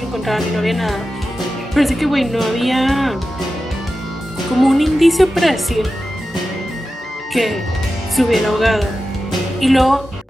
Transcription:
0.00 0.20 C2 medium
0.00 0.21 C3 loud
0.22 0.37 C2 medium
0.22 0.38 C3 medium
0.22 0.39 G4 medium
0.22 open hi-hat soft
0.38 0.85 F2 medium
0.38 0.88 F3 loud
0.38 0.72 A4 medium
0.38 snare loud
0.38 open hi-hat medium
0.72 0.88 G4 medium
0.72 open hi-hat soft
0.88 1.20 C2 medium
0.88 1.21 C3 medium
0.88 1.86 G4 loud
0.88 kick medium
0.88 open hi-hat medium
1.21 1.69 A#2 medium
1.21 1.70 A#3 medium
1.21 kick medium
1.21 open hi-hat soft
1.38 snare loud
1.38 open hi-hat medium
1.71 1.87 C2 medium
1.71 1.87 C3 loud
1.71 kick medium
1.71 open hi-hat soft
1.88 2.20 A#1 medium
1.88 2.21 A#2 medium
1.88 kick medium
1.88 open hi-hat medium
2.21 2.37 C2 medium
2.21 2.35 C3 medium
2.21 open hi-hat soft
2.37 2.69 A#2 medium
2.37 2.70 A#3 loud
2.37 snare loud
2.37 open hi-hat medium
2.71 2.87 C2 medium
2.71 2.85 C3 medium
2.71 open hi-hat soft
2.87 3.19 C2 medium
2.87 3.20 C3 loud
2.87 kick medium
2.87 open hi-hat medium
3.21 3.68 D#2 medium
3.21 3.70 D#3 loud
3.21 kick medium
3.21 open hi-hat soft
3.38 3.55 A4 medium
3.38 snare loud
3.38 open hi-hat medium
3.55 3.70 B4 medium
3.70 3.86 C2 medium
3.70 3.86 C3 medium
3.70 3.86 D5 medium
3.70 kick medium
3.70 open hi-hat soft
3.87 4.18 A1 medium
3.87 4.19 A2 medium
3.87 4.84 F5 medium
3.87 kick loud
3.87 open hi-hat medium
4.20 4.35 A1 medium
4.20 4.33 A#2 medium
4.20 open hi-hat medium
4.36 4.83 D2 medium
4.36 4.85 D3 loud
4.36 snare loud
4.36 open hi-hat medium
4.70 open hi-hat soft
4.86 5.17 A1 medium
4.86 5.19 A2 loud
4.86 kick loud
4.86 open hi-hat medium
5.19 5.65 G2 medium
5.19 5.68 G3 loud
5.19 kick medium
5.19 open hi-hat soft
5.35 snare loud
5.35 open hi-hat medium
5.68 5.84 A1 medium
5.68 5.85 A2 loud
5.68 kick loud
5.68 open hi-hat medium
5.84 6.15 G1 medium
5.84 6.18 G2 loud
5.84 6.02 A#5 medium
5.84 kick medium
5.84 open hi-hat medium
6.02 6.18 C6 medium
6.16 6.32 A1 medium
6.16 6.31 A#2 medium
6.16 open hi-hat soft
6.22 6.35 A#5 medium
6.33 6.64 G2 medium
6.33 6.67 G3 loud
6.33 snare loud
6.33 open hi-hat medium
6.37 6.52 A#5 medium
6.53 6.68 C6 medium
6.66 6.82 A1 medium
6.66 6.81 A#2 medium
6.66 open hi-hat soft
6.71 6.85 A#5 medium
6.85 7.33 D3 loud
6.85 7.01 A#5 medium
7.05 7.19 C6 medium
7.20 7.34 A#5 medium
7.34 7.66 F3 medium
7.34 7.51 A#5 loud
7.34 snare medium
7.50 7.83 A#5 medium
7.50 mid tom medium
7.66 7.83 A2 medium
7.66 mid tom medium
7.75 kick medium
7.83 8.14 G1 medium
7.83 8.16 G2 loud
7.83 kick loud
7.83 crash loud
8.16 8.31 F2 loud
8.16 8.32 F3 loud
8.32 8.63 D2 medium
8.32 8.64 D3 loud
8.32 snare loud
8.32 open hi-hat medium
8.65 8.81 G1 medium
8.65 8.78 G2 medium
8.65 kick medium
8.81 9.28 G1 loud
8.81 9.29 G2 loud
8.81 kick loud
8.81 open hi-hat medium
9.15 kick medium
9.31 9.61 G1 medium
9.31 9.57 G2 medium
9.31 snare loud
9.31 open hi-hat medium
9.62 9.78 F1 medium
9.62 9.79 F2 loud
9.79 muted overdriven electric guitar stroke medium
9.79 muted picked electric bass stroke soft
9.79 kick loud
9.79 open hi-hat medium
10.12 10.21 G1 medium
10.12 10.21 G2 loud

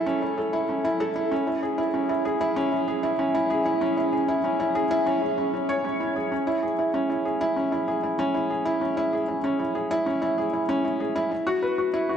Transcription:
0.00 0.06 C#4 medium
0.00 0.22 E4 loud
0.00 0.38 A4 loud
0.06 0.21 C#4 loud
0.22 0.37 E4 medium
0.38 0.52 A4 medium
0.53 0.62 E4 medium
0.69 0.84 C#4 medium
0.85 0.99 E4 medium
1.00 1.09 A4 loud
1.16 1.30 E4 loud
1.31 1.46 C#4 loud
1.47 1.62 E4 medium
1.63 1.77 G#4 medium
1.78 1.87 E4 medium
1.94 2.09 C#4 medium
2.09 2.24 E4 medium
2.25 2.34 G#4 medium
2.41 2.55 E4 loud
2.56 2.71 C#4 loud
2.72 2.87 E4 medium
2.88 3.02 G#4 medium
3.03 3.12 E4 medium
3.19 3.34 C#4 medium
3.35 3.49 E4 loud
3.50 3.59 G#4 medium
3.65 3.80 E4 loud
3.81 3.96 C#4 medium
3.97 4.12 E4 medium
4.13 4.27 G#4 medium
4.28 4.37 E4 loud
4.44 4.59 C#4 medium
4.60 4.74 E4 medium
4.75 4.84 G#4 loud
4.91 5.06 E4 loud
5.06 5.21 C#4 loud
5.22 5.37 E4 medium
5.38 5.52 C#4 medium
5.54 5.68 C#4 medium
5.69 5.84 C#5 loud
5.85 5.99 C#4 medium
6.00 6.15 E4 medium
6.16 6.31 G#4 medium
6.32 6.46 C#4 medium
6.47 6.62 E4 loud
6.63 6.71 G#4 medium
6.79 6.87 E4 medium
6.94 7.09 C#4 medium
7.10 7.24 E4 medium
7.25 7.40 G#4 medium
7.41 7.56 E4 loud
7.56 7.71 C#4 medium
7.72 7.87 E4 medium
7.88 7.97 G#4 medium
8.03 8.12 E4 medium
8.19 8.34 C#4 loud
8.34 8.49 E4 medium
8.50 8.65 G#4 medium
8.65 8.80 E4 loud
8.81 8.96 C#4 medium
8.97 9.12 E4 loud
9.13 9.21 G#4 medium
9.28 9.37 E4 medium
9.44 9.59 C#4 medium
9.59 9.74 E4 medium
9.75 9.90 G#4 medium
9.91 10.06 E4 loud
10.06 10.21 C#4 medium
10.22 10.37 E4 loud
10.38 10.47 G#4 medium
10.53 10.62 E4 medium
10.69 10.84 C#4 loud
10.85 10.99 E4 medium
11.00 11.15 G#4 medium
11.16 11.30 E4 loud
11.31 11.46 E4 medium
11.47 11.62 F#4 loud
11.62 11.71 B4 medium
11.78 11.87 F#4 medium
11.94 12.08 E4 loud
12.09 12.16 F#4 medium

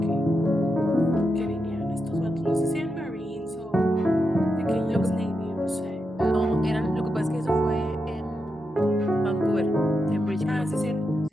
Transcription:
0.00 1.10 C#2 soft
0.00 1.16 G#2 soft
0.00 0.09 C#3 soft
0.00 0.26 E3 soft
0.00 0.44 G#3 soft
0.00 1.10 E4 soft
0.00 0.42 G#4 soft
0.00 0.41 C#5 medium
0.09 0.60 C#3 soft
0.26 0.96 E3 soft
0.44 0.78 G#3 soft
0.44 0.78 C#4 soft
0.62 1.12 C#3 soft
0.76 1.13 G#3 soft
0.76 0.86 D#4 soft
0.86 0.96 C#4 soft
0.94 1.14 E3 soft
0.94 1.04 B3 soft
1.13 3.70 C#2 soft
1.13 2.43 G#3 soft
1.13 2.46 E4 soft
1.46 2.74 G#2 soft
1.80 2.44 C#3 soft
2.13 3.38 E3 soft
2.45 3.70 C#3 soft
2.45 3.71 E4 soft
2.45 3.78 G#4 soft
3.74 4.33 F#2 soft
3.74 4.66 A3 soft
3.74 4.06 F#4 medium
4.05 4.64 C#3 soft
4.05 4.37 E4 medium
4.35 4.94 F#2 soft
4.35 4.67 D#4 soft
4.65 5.84 C#3 soft
4.65 5.85 A3 soft
4.65 5.56 C#4 medium
4.95 6.16 F#2 soft
5.57 6.21 C#4 soft
6.19 7.47 D#2 soft
6.19 7.45 A3 soft
6.19 7.47 F#4 medium
6.52 7.14 D#3 soft
6.84 8.10 F#3 soft
7.16 8.42 D#3 soft
7.47 8.74 D#2 soft
7.47 8.74 F#4 soft
7.47 8.73 A4 medium
8.76 10.04 G#2 soft
8.76 10.04 C#4 soft
8.76 9.09 G#4 medium
9.08 10.05 C#3 soft
9.08 9.42 F#4 medium
9.41 10.05 G#3 soft
9.41 9.72 E4 soft
9.74 10.06 D#3 soft
9.74 10.71 C4 soft
9.74 10.70 D#4 soft
10.07 11.28 G#2 soft
10.41 11.07 D#3 soft
10.73 11.28 G#3 soft
10.73 11.28 C4 soft
11.08 11.28 D#3 soft

